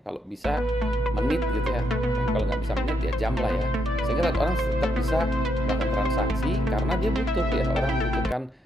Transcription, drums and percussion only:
0.44 closed hi-hat
0.57 closed hi-hat
0.69 closed hi-hat
0.82 closed hi-hat
0.93 closed hi-hat
1.06 closed hi-hat
1.17 closed hi-hat
1.30 closed hi-hat
1.42 closed hi-hat
1.55 closed hi-hat
1.66 closed hi-hat
1.79 closed hi-hat
1.91 closed hi-hat
2.03 closed hi-hat
2.15 closed hi-hat
2.28 closed hi-hat
2.39 closed hi-hat
2.52 closed hi-hat
2.64 closed hi-hat
2.77 closed hi-hat
2.88 closed hi-hat
3.01 closed hi-hat
3.13 closed hi-hat
3.25 closed hi-hat
3.37 closed hi-hat
3.50 closed hi-hat
3.61 closed hi-hat
3.74 closed hi-hat
3.86 closed hi-hat
3.99 closed hi-hat
4.10 closed hi-hat
4.23 closed hi-hat
4.35 closed hi-hat
4.47 closed hi-hat
4.59 closed hi-hat
4.72 closed hi-hat
4.83 closed hi-hat
4.96 closed hi-hat
5.08 closed hi-hat
5.21 closed hi-hat
5.32 closed hi-hat
5.45 closed hi-hat
5.57 closed hi-hat
5.69 closed hi-hat
5.81 closed hi-hat
5.94 closed hi-hat
6.05 closed hi-hat
6.18 closed hi-hat
6.30 closed hi-hat
6.43 closed hi-hat
6.54 closed hi-hat
6.67 closed hi-hat
6.78 closed hi-hat
6.91 closed hi-hat
7.03 closed hi-hat
7.16 closed hi-hat
7.27 closed hi-hat
7.40 closed hi-hat
7.52 closed hi-hat
7.64 closed hi-hat
7.76 closed hi-hat
7.89 closed hi-hat
8.00 closed hi-hat
8.13 closed hi-hat
8.25 closed hi-hat

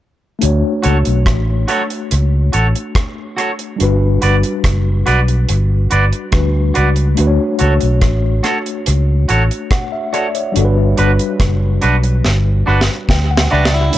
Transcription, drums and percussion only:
0.42 closed hi-hat
0.83 closed hi-hat
1.05 closed hi-hat
1.26 kick, cross-stick, closed hi-hat
1.68 closed hi-hat
1.90 closed hi-hat
2.11 closed hi-hat
2.53 closed hi-hat
2.75 closed hi-hat
2.95 kick, cross-stick, closed hi-hat
3.38 closed hi-hat
3.59 closed hi-hat
3.80 closed hi-hat
4.22 closed hi-hat
4.43 closed hi-hat
4.64 kick, cross-stick, closed hi-hat
5.06 closed hi-hat
5.28 closed hi-hat
5.49 closed hi-hat
5.91 closed hi-hat
6.13 closed hi-hat
6.32 kick, cross-stick, closed hi-hat
6.75 closed hi-hat
6.96 closed hi-hat
7.17 closed hi-hat
7.59 closed hi-hat
7.81 closed hi-hat
8.01 kick, cross-stick, closed hi-hat
8.44 cross-stick, closed hi-hat
8.66 closed hi-hat
8.86 closed hi-hat
9.29 closed hi-hat
9.51 closed hi-hat
9.71 kick, cross-stick, closed hi-hat
10.14 closed hi-hat
10.35 closed hi-hat
10.56 closed hi-hat
10.98 closed hi-hat
11.19 closed hi-hat
11.40 kick, cross-stick, closed hi-hat
11.82 closed hi-hat
12.04 closed hi-hat
12.25 snare
12.81 snare
13.09 kick, snare
13.37 snare
13.65 snare
13.93 closed hi-hat

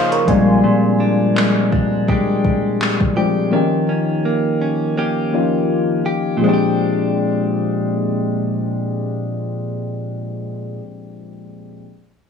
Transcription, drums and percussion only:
0.12 closed hi-hat
0.28 kick, closed hi-hat
1.37 clap
1.72 kick
2.08 kick
2.45 kick
2.82 clap
3.01 kick

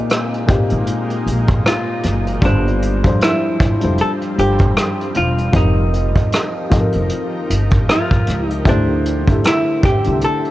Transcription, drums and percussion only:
0.10 cross-stick, closed hi-hat
0.34 closed hi-hat
0.49 kick, closed hi-hat
0.70 closed hi-hat
0.87 closed hi-hat
1.10 closed hi-hat
1.27 closed hi-hat
1.47 kick, closed hi-hat
1.66 cross-stick, closed hi-hat
2.03 cross-stick, closed hi-hat
2.27 closed hi-hat
2.42 kick, closed hi-hat
2.68 closed hi-hat
2.82 closed hi-hat
3.04 kick, closed hi-hat
3.21 cross-stick, closed hi-hat
3.60 kick, closed hi-hat
3.81 closed hi-hat
3.98 closed hi-hat
4.21 closed hi-hat
4.38 closed hi-hat
4.58 kick, closed hi-hat
4.77 cross-stick, closed hi-hat
5.01 closed hi-hat
5.15 closed hi-hat
5.38 closed hi-hat
5.53 kick, closed hi-hat
5.94 closed hi-hat
6.16 kick, closed hi-hat
6.32 cross-stick, closed hi-hat
6.72 kick, closed hi-hat
6.92 closed hi-hat
7.09 closed hi-hat
7.50 closed hi-hat
7.70 kick, closed hi-hat
7.89 cross-stick, closed hi-hat
8.11 kick, closed hi-hat
8.27 cross-stick, closed hi-hat
8.50 closed hi-hat
8.65 kick, closed hi-hat
9.05 closed hi-hat
9.27 kick, closed hi-hat
9.44 cross-stick, closed hi-hat
9.83 kick, closed hi-hat
10.04 closed hi-hat
10.21 closed hi-hat
10.45 closed hi-hat

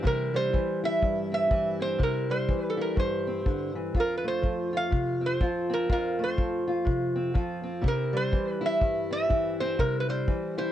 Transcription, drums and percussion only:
0.05 kick
0.54 kick
1.03 kick
1.51 kick
2.00 kick
2.49 kick
2.97 kick
3.46 kick
3.95 kick
4.44 kick
4.92 kick
5.41 kick
5.90 kick
6.38 kick
6.87 kick
7.35 kick
7.84 kick
8.33 kick
8.81 kick
9.30 kick
9.79 kick
10.28 kick

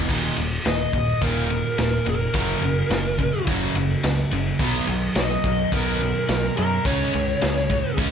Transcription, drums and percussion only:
0.08 kick, crash
0.36 ride
0.65 snare, ride
0.93 kick, ride
1.22 kick, ride
1.50 ride
1.78 snare, ride
2.06 ride
2.34 kick, ride
2.62 ride
2.90 snare, ride
3.18 kick, ride
3.47 kick, ride
3.75 ride
4.03 snare, ride
4.31 ride
4.59 kick, crash
4.87 ride
5.15 snare, ride
5.30 snare
5.44 kick, ride
5.72 kick, ride
6.01 ride
6.28 snare, ride
6.57 ride
6.85 kick, ride
7.13 ride
7.42 snare, ride
7.56 snare
7.70 kick, ride
7.98 kick, ride

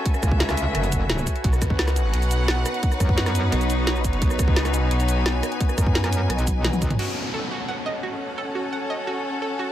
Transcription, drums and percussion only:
0.06 kick, closed hi-hat
0.14 cross-stick, shaker
0.23 kick, cross-stick, closed hi-hat, shaker
0.31 kick
0.40 snare, closed hi-hat
0.49 cross-stick, snare, closed hi-hat, shaker
0.57 closed hi-hat, shaker
0.75 cross-stick, closed hi-hat
0.84 closed hi-hat, shaker
0.92 kick, closed hi-hat, shaker
1.10 snare, closed hi-hat
1.18 shaker
1.27 kick, closed hi-hat, shaker
1.36 closed hi-hat
1.44 kick, closed hi-hat
1.53 cross-stick, shaker
1.62 kick, cross-stick, closed hi-hat, shaker
1.70 kick
1.79 snare, closed hi-hat
1.88 cross-stick, snare, closed hi-hat, shaker
1.96 closed hi-hat, shaker
2.14 closed hi-hat
2.22 closed hi-hat, shaker
2.31 closed hi-hat, shaker
2.48 snare, closed hi-hat
2.66 cross-stick, closed hi-hat, shaker
2.74 closed hi-hat
2.83 kick, closed hi-hat
2.92 cross-stick, shaker
3.00 kick, cross-stick, closed hi-hat, shaker
3.09 kick
3.18 snare, closed hi-hat
3.26 cross-stick, snare, closed hi-hat, shaker
3.35 closed hi-hat, shaker
3.52 cross-stick, closed hi-hat
3.61 closed hi-hat, shaker
3.70 closed hi-hat, shaker
3.87 snare, closed hi-hat
3.96 shaker
4.04 kick, closed hi-hat, shaker
4.13 closed hi-hat
4.22 kick, closed hi-hat
4.30 cross-stick, shaker
4.39 kick, cross-stick, closed hi-hat, shaker
4.48 kick
4.56 snare, closed hi-hat
4.65 cross-stick, snare, closed hi-hat, shaker
4.74 closed hi-hat, shaker
4.91 closed hi-hat
5.00 closed hi-hat, shaker
5.08 closed hi-hat, shaker
5.26 snare, closed hi-hat
5.43 cross-stick, closed hi-hat, shaker
5.52 closed hi-hat
5.60 kick, closed hi-hat
5.69 cross-stick, shaker
5.78 kick, cross-stick, closed hi-hat, shaker
5.86 kick
5.95 snare, closed hi-hat
6.04 cross-stick, snare, closed hi-hat, shaker
6.13 closed hi-hat, shaker
6.30 cross-stick, closed hi-hat
6.39 closed hi-hat, shaker
6.47 kick, closed hi-hat, shaker
6.64 snare, closed hi-hat, high tom
6.73 high tom, shaker
6.82 kick, closed hi-hat, shaker
6.90 closed hi-hat, mid tom
6.99 crash

